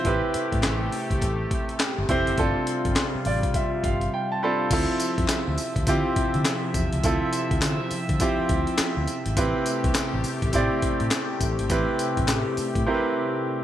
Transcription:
0.04 A1 C3 A3 C4 E4 G4 B4, kick, closed hi-hat
0.34 muted fingered electric bass stroke, closed hi-hat
0.52 A2, kick, closed hi-hat
0.63 A1, snare, clap, closed hi-hat
0.92 open hi-hat
1.11 C2, kick, closed hi-hat
1.22 A1, kick, closed hi-hat
1.51 kick, closed hi-hat
1.69 closed hi-hat
1.80 snare, clap, closed hi-hat
1.98 G1
2.09 F1 C4 E4 G4 C5, kick, closed hi-hat
2.27 F#1, closed hi-hat
2.38 G1 G3 C4 D4 F4 A4, kick, closed hi-hat
2.67 closed hi-hat
2.85 G1, kick, closed hi-hat
2.96 snare, clap, closed hi-hat
3.15 muted fingered electric bass stroke
3.25 A1 D5, open hi-hat
3.43 kick, closed hi-hat
3.54 E5, kick, closed hi-hat
3.84 G1 F5, kick, closed hi-hat
4.01 closed hi-hat
4.14 G5
4.32 A5
4.43 C4 D4 F4 A4 B5
4.71 D2 C3 F3 C4 E4 F4 A4 E5, kick, closed hi-hat, crash, tambourine
5.00 closed hi-hat, tambourine
5.18 F2, kick, closed hi-hat
5.28 muted fingered electric bass stroke, snare, clap, closed hi-hat, tambourine
5.48 D2
5.58 open hi-hat, tambourine
5.76 D2, kick, closed hi-hat
5.87 D3 C4 E4 F4 G4, kick, closed hi-hat, tambourine
6.16 muted fingered electric bass stroke, kick, closed hi-hat
6.34 D3, closed hi-hat
6.45 snare, clap, closed hi-hat, tambourine
6.74 E2, kick, closed hi-hat, tambourine
6.93 C#2, closed hi-hat
7.04 D2 C4 E4 F4 A4, kick, closed hi-hat, tambourine
7.33 closed hi-hat, tambourine
7.51 D2, kick, closed hi-hat
7.62 D3, snare, clap, closed hi-hat, tambourine
7.91 muted fingered electric bass stroke, open hi-hat, tambourine
8.09 D3, kick, closed hi-hat
8.20 C4 E4 F4 G4, kick, closed hi-hat, tambourine
8.39 muted fingered electric bass stroke
8.49 D2, kick, closed hi-hat
8.67 closed hi-hat
8.78 muted fingered electric bass stroke, snare, clap, closed hi-hat, tambourine
8.97 D2
9.07 closed hi-hat, tambourine
9.26 G#1, closed hi-hat
9.37 A1 C3 A3 C4 E4 G4 B4, kick, closed hi-hat, tambourine
9.66 closed hi-hat, tambourine
9.84 C2, kick, closed hi-hat
9.95 snare, clap, closed hi-hat, tambourine
10.13 A1
10.24 open hi-hat, tambourine
10.42 A1, kick, closed hi-hat
10.53 A2 C4 E4 G4 D5, kick, closed hi-hat, tambourine
10.82 muted fingered electric bass stroke, kick, closed hi-hat
11.00 A2, closed hi-hat
11.11 snare, clap, closed hi-hat, tambourine
11.41 A1, kick, closed hi-hat, tambourine
11.59 G#1, closed hi-hat
11.70 A1 C4 E4 G4 B4, kick, closed hi-hat, tambourine
11.99 closed hi-hat, tambourine
12.17 A1, kick, closed hi-hat
12.28 A2, snare, clap, closed hi-hat, tambourine
12.57 muted fingered electric bass stroke, open hi-hat, tambourine
12.75 A2, kick, closed hi-hat
12.87 C4 E4 G4 A#4
12.94 B4

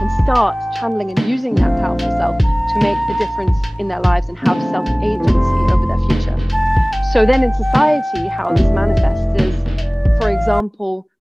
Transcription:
Already playing: F1 E3 G3 A3 C4 A5
0.19 A1, kick
0.35 G5, closed hi-hat
0.76 closed hi-hat
1.17 snare, closed hi-hat
1.51 D3
1.56 A#1 F3 F5, kick, closed hi-hat
1.61 A3
1.66 C4
1.99 F5, closed hi-hat
2.40 A#5, kick, closed hi-hat
2.81 snare, closed hi-hat
3.08 snare
3.21 closed hi-hat
3.48 A1, kick
3.64 closed hi-hat
4.04 kick, closed hi-hat
4.42 C#3 F3, closed hi-hat
4.46 D3 A3 C4 A5, snare
4.86 A#1, closed hi-hat
5.20 E3
5.25 F1 G3, kick, closed hi-hat
5.29 A3 C6
5.35 C4
5.68 kick, closed hi-hat
6.10 snare, closed hi-hat
6.37 snare
6.50 A5, closed hi-hat
6.77 G1, kick
6.93 G5, closed hi-hat
7.33 closed hi-hat
7.61 G5
7.75 snare, closed hi-hat
8.15 A1, closed hi-hat
8.43 F5
8.50 E3
8.55 F1 G3 E5, kick, closed hi-hat
8.60 A3
8.64 D4
8.97 kick, closed hi-hat
9.39 snare, closed hi-hat
9.66 snare
9.76 E5, closed hi-hat
9.82 D5
10.05 A1, kick
10.21 F5, closed hi-hat

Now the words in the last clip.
and start channeling and using that powerful self to make a difference in their lives and have self agency over their future. So then in society, how this manifests is, for example,